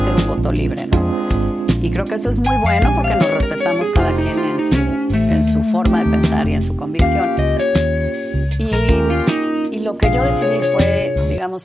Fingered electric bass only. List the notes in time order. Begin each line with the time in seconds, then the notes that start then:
0.00 G#1
0.37 A#1
0.93 F2
1.31 G#1
1.69 A#1
2.26 G#1
2.64 F2
2.82 A#1
3.96 F1
4.72 C2
5.10 A1
5.30 D#2
6.06 D#2
6.44 F1
7.00 D#2
7.38 C#2
7.75 D#2
8.34 C#2
8.71 A#1
8.89 D#2
10.03 A#1
10.79 F2
10.99 muted fingered electric bass stroke
11.16 D2